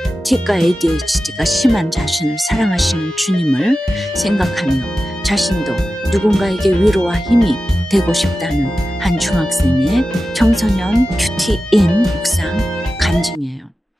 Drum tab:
CC |--------------|--------------|x-------------|--------------|
HH |x-x-x-x-x-x-x-|--------------|--x-x-x-x-x-x-|x-x-x-x-x-x-x-|
SD |----o-o---o-o-|o---o-o-------|----o---o-o---|----o-o-o-----|
T2 |--------------|--------------|--------------|--------------|
BD |o-------o-o-o-|o---o-o-------|o-------o-o-o-|o-------o-o-o-|

CC |--------------|--------------|--------------|
HH |x-x-x-x-x-x-x-|x-x-x-x-x-x---|x-x-x-x-x-x-x-|
SD |----o---------|--o-o-o----o-o|--o-o-------o-|
T2 |--------------|------------o-|--------------|
BD |o-------o-o-o-|o-------o-o---|o-------o-o-o-|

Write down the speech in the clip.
T과 ADHD가 심한 자신을 사랑하시는 주님을 생각하며 자신도 누군가에게 위로와 힘이 되고 싶다는 한 중학생의 청소년 큐티인 묵상 간증이에요.